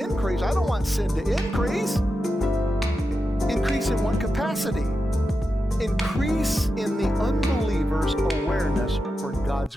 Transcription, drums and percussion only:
0.10 kick, shaker
0.22 shaker
0.51 shaker
0.68 kick, shaker
0.80 kick, shaker
1.09 shaker
1.25 shaker
1.38 finger snap, shaker
1.54 kick, low conga
1.67 shaker
1.83 shaker
1.96 kick, shaker
2.24 shaker
2.41 shaker
2.53 shaker
2.82 finger snap, shaker
2.98 kick, shaker
3.12 shaker
3.40 shaker
3.56 shaker
3.69 finger snap, shaker
3.97 shaker
4.13 low conga, shaker
4.26 shaker
4.55 shaker
4.71 kick, shaker
4.84 shaker
5.13 shaker
5.29 kick, shaker
5.42 kick, shaker
5.71 shaker
5.87 shaker
5.99 finger snap, shaker
6.16 kick, low conga
6.28 shaker
6.45 shaker
6.57 kick, shaker
6.86 shaker
7.03 shaker
7.15 shaker
7.43 finger snap, shaker
7.60 kick, shaker
7.73 shaker
8.02 shaker
8.18 shaker
8.30 finger snap, shaker
8.60 shaker
8.76 low conga, shaker
8.89 shaker
9.18 shaker
9.33 kick, shaker
9.47 shaker

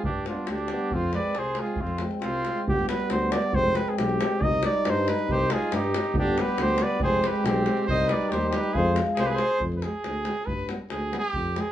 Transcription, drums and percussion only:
0.04 davul low
0.26 davul high
0.47 davul high
0.58 davul high
0.68 davul high
0.79 davul high
0.91 davul low
1.13 davul high
1.35 davul high
1.45 davul high
1.55 davul high
1.66 davul high
1.76 davul low
1.87 davul high
1.98 davul high
2.11 davul high
2.22 davul high
2.34 davul high
2.45 davul high
2.58 davul high
2.68 davul low
2.79 davul high
2.89 davul high
3.00 davul high
3.10 davul high
3.22 davul high
3.32 davul high
3.42 davul high
3.53 davul low
3.75 davul high
3.88 davul high
3.98 davul high
4.09 davul high
4.21 davul high
4.32 davul high
4.41 davul low
4.53 davul high
4.63 davul high
4.74 davul high
4.85 davul high
5.08 davul high
5.19 davul high
5.29 davul low
5.39 davul high
5.50 davul high
5.62 davul high
5.72 davul high
5.84 davul high
5.94 davul high
6.04 davul high
6.14 davul low
6.27 davul high
6.38 davul high
6.48 davul high
6.58 davul high
6.68 davul high
6.78 davul high
6.91 davul high
7.00 davul low
7.12 davul high
7.24 davul high
7.36 davul high
7.46 davul high
7.57 davul high
7.66 davul high
7.77 davul high
7.88 davul low
7.99 davul high
8.09 davul high
8.21 davul high
8.32 davul high
8.41 davul high
8.53 davul high
8.64 davul high
8.75 davul low
8.85 davul high
8.96 davul high
9.07 davul high
9.17 davul high
9.28 davul high
9.38 davul high
9.50 davul high
9.60 davul low
9.72 davul high
9.82 davul high
10.04 davul high
10.25 davul high
10.37 davul high
10.47 davul low
10.59 davul high
10.69 davul high
10.90 davul high
11.13 davul high
11.23 davul high
11.33 davul low
11.46 davul high
11.56 davul high

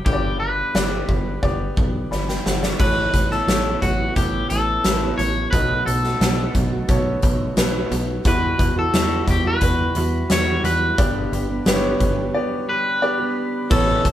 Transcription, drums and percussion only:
0.06 kick
0.75 snare
1.09 kick
1.43 kick
1.77 kick
2.12 snare
2.29 snare
2.46 snare
2.63 snare
2.80 kick, crash
3.14 kick, closed hi-hat
3.31 snare
3.48 snare, closed hi-hat
3.82 kick, closed hi-hat
4.16 kick, closed hi-hat
4.50 closed hi-hat
4.84 snare, closed hi-hat
5.19 closed hi-hat
5.53 kick, closed hi-hat
5.87 closed hi-hat
6.04 snare
6.21 snare, closed hi-hat
6.55 kick, closed hi-hat
6.88 kick, closed hi-hat
7.22 kick, closed hi-hat
7.57 snare, closed hi-hat
7.91 closed hi-hat
8.25 kick, closed hi-hat
8.59 kick, closed hi-hat
8.94 snare, closed hi-hat
9.27 kick, closed hi-hat
9.61 kick, closed hi-hat
9.95 closed hi-hat
10.30 snare, closed hi-hat
10.64 closed hi-hat
10.98 kick, closed hi-hat
11.33 closed hi-hat
11.66 snare, closed hi-hat
12.00 kick, closed hi-hat
13.71 kick, crash
14.05 kick, closed hi-hat

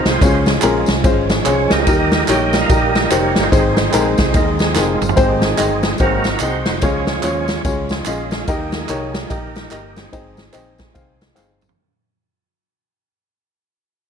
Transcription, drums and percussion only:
0.05 snare, ride, tambourine
0.21 kick, ride, tambourine
0.46 snare, ride, tambourine
0.62 clap, ride, tambourine
0.86 snare, ride, tambourine
1.04 kick, ride, tambourine
1.30 snare, ride, tambourine
1.45 clap, ride, tambourine
1.70 snare, ride, tambourine
1.87 kick, ride, tambourine
2.12 snare, ride, tambourine
2.28 clap, ride, tambourine
2.53 snare, ride, tambourine
2.69 kick, ride, tambourine
2.95 snare, ride, tambourine
3.10 clap, ride, tambourine
3.36 snare, ride, tambourine
3.52 kick, ride, tambourine
3.77 snare, ride, tambourine
3.93 clap, ride, tambourine
4.18 kick, snare, ride, tambourine
4.34 kick, ride, tambourine
4.59 snare, ride, tambourine
4.75 snare, clap, tambourine
5.01 mid tom, tambourine
5.09 floor tom
5.17 kick, ride, tambourine
5.42 snare, ride, tambourine
5.58 clap, ride, tambourine
5.83 snare, ride, tambourine
5.98 kick, ride, tambourine
6.24 snare, ride, tambourine
6.39 clap, ride, tambourine
6.66 snare, ride, tambourine
6.81 kick, ride, tambourine
7.07 snare, ride, tambourine
7.23 clap, ride, tambourine
7.48 snare, ride, tambourine
7.65 kick, ride, tambourine
7.89 snare, ride, tambourine
8.05 clap, ride, tambourine
8.31 snare, ride, tambourine
8.48 kick, ride, tambourine
8.72 snare, ride, tambourine
8.89 clap, ride, tambourine
9.14 snare, ride, tambourine
9.30 kick, ride, tambourine
9.55 snare, ride, tambourine
9.71 clap, ride, tambourine
9.96 snare, ride, tambourine
10.13 kick, ride, tambourine
10.37 snare, ride, tambourine
10.53 clap, ride, tambourine
10.78 kick, snare, ride, tambourine
10.95 kick, ride, tambourine
11.21 snare, ride, tambourine
11.37 snare, clap, tambourine
11.61 mid tom, tambourine
11.69 floor tom

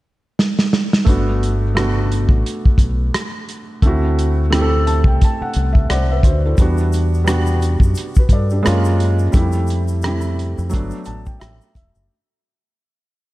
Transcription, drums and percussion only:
0.39 snare
0.59 snare
0.73 snare
0.93 snare
1.07 kick, closed hi-hat
1.43 closed hi-hat
1.77 cross-stick, closed hi-hat
2.12 closed hi-hat
2.29 kick
2.46 closed hi-hat
2.66 kick
2.78 kick, closed hi-hat
3.14 cross-stick, closed hi-hat
3.49 closed hi-hat
3.82 kick, closed hi-hat
4.19 closed hi-hat
4.53 cross-stick, closed hi-hat
4.87 closed hi-hat
5.04 kick
5.21 kick, closed hi-hat
5.54 closed hi-hat
5.75 kick
5.90 cross-stick, closed hi-hat
6.23 kick, closed hi-hat
6.58 kick, closed hi-hat, shaker
6.78 shaker
6.92 closed hi-hat, shaker
7.14 shaker
7.27 cross-stick, closed hi-hat, shaker
7.46 shaker
7.62 closed hi-hat, shaker
7.80 kick, shaker
7.95 closed hi-hat, shaker
8.15 kick, shaker
8.29 kick, closed hi-hat
8.50 shaker
8.66 cross-stick, closed hi-hat, shaker
8.85 shaker
9.00 closed hi-hat
9.19 shaker
9.33 kick, closed hi-hat, shaker
9.52 shaker
9.67 closed hi-hat, shaker
9.88 shaker
10.02 cross-stick, closed hi-hat, shaker
10.21 shaker
10.39 closed hi-hat
10.58 shaker
10.70 kick, closed hi-hat, shaker
10.91 shaker
11.05 closed hi-hat, shaker
11.26 kick, shaker
11.41 cross-stick, closed hi-hat, shaker
11.61 shaker
11.75 kick, closed hi-hat, shaker
11.95 shaker

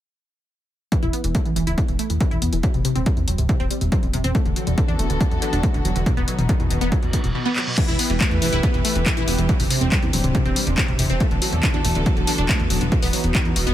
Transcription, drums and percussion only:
0.92 kick, closed hi-hat
1.03 closed hi-hat
1.13 closed hi-hat
1.24 closed hi-hat
1.35 kick, closed hi-hat
1.45 closed hi-hat
1.56 closed hi-hat
1.67 closed hi-hat
1.78 kick, closed hi-hat
1.88 closed hi-hat
1.99 closed hi-hat
2.10 closed hi-hat
2.21 kick, closed hi-hat
2.31 closed hi-hat
2.42 closed hi-hat
2.53 closed hi-hat
2.63 kick, closed hi-hat
2.74 closed hi-hat
2.85 closed hi-hat
2.96 closed hi-hat
3.06 kick, closed hi-hat
3.17 closed hi-hat
3.28 closed hi-hat
3.38 closed hi-hat
3.49 kick, closed hi-hat
3.60 closed hi-hat
3.71 closed hi-hat
3.81 closed hi-hat
3.92 kick, closed hi-hat
4.03 closed hi-hat
4.13 closed hi-hat
4.24 closed hi-hat
4.35 kick, closed hi-hat
4.46 closed hi-hat
4.56 closed hi-hat
4.67 closed hi-hat
4.78 kick, closed hi-hat
4.88 closed hi-hat
4.99 closed hi-hat
5.10 closed hi-hat
5.21 kick, closed hi-hat
5.31 closed hi-hat
5.42 closed hi-hat
5.53 closed hi-hat
5.63 kick, closed hi-hat
5.74 closed hi-hat
5.85 closed hi-hat
5.96 closed hi-hat
6.06 kick, closed hi-hat
6.17 closed hi-hat
6.28 closed hi-hat
6.39 closed hi-hat
6.49 kick, closed hi-hat
6.60 closed hi-hat
6.71 closed hi-hat
6.81 closed hi-hat
6.92 kick, closed hi-hat
7.03 closed hi-hat
7.13 kick, closed hi-hat
7.24 closed hi-hat
7.56 clap
7.78 kick, closed hi-hat, crash
7.88 closed hi-hat
7.99 open hi-hat
8.10 closed hi-hat
8.21 kick, clap, closed hi-hat
8.31 closed hi-hat
8.42 open hi-hat
8.53 closed hi-hat
8.63 kick, closed hi-hat
8.74 closed hi-hat
8.85 open hi-hat
8.96 closed hi-hat
9.06 kick, clap, closed hi-hat
9.17 closed hi-hat
9.28 open hi-hat
9.38 closed hi-hat
9.49 kick, closed hi-hat
9.60 open hi-hat
9.70 open hi-hat
9.81 closed hi-hat
9.92 kick, clap, closed hi-hat
10.03 closed hi-hat
10.13 open hi-hat
10.24 closed hi-hat
10.35 kick, closed hi-hat
10.45 closed hi-hat
10.56 open hi-hat
10.67 closed hi-hat
10.78 kick, clap, closed hi-hat
10.88 closed hi-hat
10.99 open hi-hat
11.10 closed hi-hat
11.20 kick, closed hi-hat
11.31 closed hi-hat
11.42 open hi-hat
11.53 closed hi-hat
11.63 kick, clap, closed hi-hat
11.74 closed hi-hat
11.85 open hi-hat
11.95 closed hi-hat
12.06 kick, closed hi-hat
12.17 closed hi-hat
12.27 open hi-hat
12.38 closed hi-hat
12.49 kick, clap, closed hi-hat
12.60 closed hi-hat
12.70 open hi-hat
12.81 closed hi-hat
12.92 kick, closed hi-hat
13.03 open hi-hat
13.13 open hi-hat
13.24 closed hi-hat
13.35 kick, clap, closed hi-hat
13.45 closed hi-hat
13.56 open hi-hat
13.67 closed hi-hat

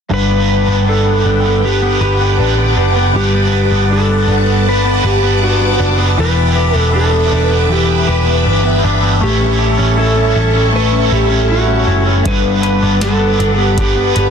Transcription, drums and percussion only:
12.25 kick, closed hi-hat
12.63 closed hi-hat
13.01 snare, closed hi-hat
13.40 closed hi-hat
13.78 kick, closed hi-hat
14.16 closed hi-hat

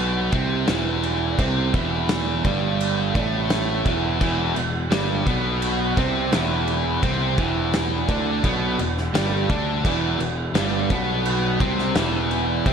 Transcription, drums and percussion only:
0.32 kick, crash
0.67 snare, crash
1.03 crash
1.39 kick, crash
1.74 kick, crash
2.09 snare, crash
2.45 kick, crash
2.81 crash
3.15 kick, crash
3.50 snare, crash
3.86 kick, crash
4.21 kick, crash
4.56 crash
4.92 snare, crash
5.27 kick, crash
5.62 crash
5.97 kick, crash
6.32 snare, crash
6.68 crash
7.03 kick, crash
7.38 kick, crash
7.73 snare, crash
8.09 kick, crash
8.44 kick, crash
8.79 crash
8.98 snare
9.15 snare, crash
9.50 kick, crash
9.85 kick, crash
10.20 crash
10.55 snare, crash
10.90 kick, crash
11.26 crash
11.60 kick, crash
11.79 snare
11.95 snare, crash
12.31 crash
12.66 kick, crash

